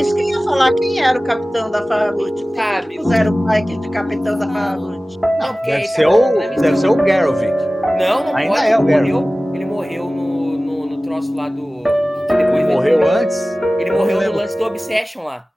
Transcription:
Already playing: F#2 F3 A#3 F4 F#4 G#4 A#4
0.66 A#4
3.05 F#2 F3 A#3
5.23 E5
6.06 C5 C#5
6.57 D3 F#3 C#4
6.99 D5
7.83 F#5
7.87 E5
8.78 C#3 D3 F#3
11.85 D5
12.29 F#3 A#3 F4 D#5
13.02 C#5
13.62 A#4
13.90 A#4

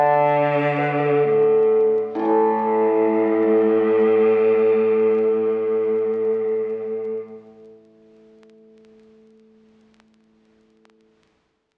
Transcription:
Already playing: D3 D5
0.77 B4
0.99 A4
1.25 A2 A4
2.15 A2
2.19 E3
2.25 A2 A3 A4

